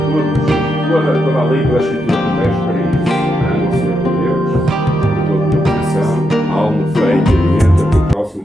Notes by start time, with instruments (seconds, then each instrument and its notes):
Already playing: hollow-body jazz guitar D#3 G3 A#3 D4 G4, string machine D#3 G3 A#3 G4 D5, harp C4 D#4 G4 A#4, synth texture G6
0.18 harp D4
0.35 high conga
0.48 hollow-body jazz guitar D#3 G3 A#3 D5, low conga
0.52 hollow-body jazz guitar G4
0.83 harp D#4
1.15 harp G4
1.65 low conga
1.79 string machine D3 A#3 C4 F4, harp G4
2.09 hollow-body jazz guitar F3 A#3 C4 D4, harp C4
2.13 hollow-body jazz guitar G4
2.44 low conga
2.76 harp D4
2.93 high conga
3.06 hollow-body jazz guitar F3 A#3 D4, harp F4
3.11 hollow-body jazz guitar G4
3.41 low conga
3.73 harp G4, high conga
4.05 harp C4
4.55 low conga
4.68 hollow-body jazz guitar D#3 G3 A#3 D5, string machine D#3 G3 G4 D5, harp D#4
4.72 hollow-body jazz guitar G4
4.87 high conga
5.01 harp G4, low conga
5.52 high conga
5.65 hollow-body jazz guitar D#3 G3 A#3 G4 D5, harp A#4, low conga
6.30 hollow-body jazz guitar D#3 G3 A#3 D4 A#4
6.95 hollow-body jazz guitar D#3 G3 A#3 D4 A#4, high tom
7.13 mid tom
7.26 upright bass F2, hollow-body jazz guitar D#3 G3 A3 C4, harp C4, string machine G4 F5 A5, kick, shaker
7.30 hollow-body jazz guitar F4
7.60 upright bass F2, low conga, shaker
7.77 shaker
7.92 harp D#4, kick, shaker
8.09 upright bass F2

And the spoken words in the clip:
todos, em toda, toda a lei, toda a escritura converge para isso. Ama o Senhor teu Deus com todo o teu coração, alma, fé, entendimento, é o teu próximo